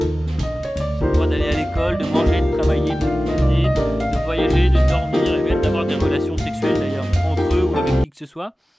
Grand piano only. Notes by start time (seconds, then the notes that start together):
0.43 D#5
0.65 C#5
0.80 D5
1.01 F3 A#3 D#4 G4 C5
1.17 A#4
1.40 D5
1.54 F5
1.77 D#5
1.92 D5
2.14 F3 A#3 D#4 G4 D#5
2.29 F5
2.52 A#4
2.64 F3 A#3 D#4 G4
2.68 D5
2.90 G5
3.01 D#3 A3 D4 F4
3.07 F5
3.28 D#5
3.42 D5
3.64 D#5
3.76 A3 D4 G4 A#4 D5
4.00 F5
4.16 D#5
4.37 F3 A#3 D#4 G4 F5
4.53 G5
4.75 D#5
4.90 F5
5.13 F3 A#3 D#4 G4 D#5
5.50 G3 C4 F4 A4
6.01 F3 A#3 D#4 G4
6.40 F5
6.62 F3 A#3 D#4 G4 D#5
7.16 F5
7.36 F3 A#3 D#4 G4 G5
7.74 G3 C4 F4 A4 A5
7.90 G5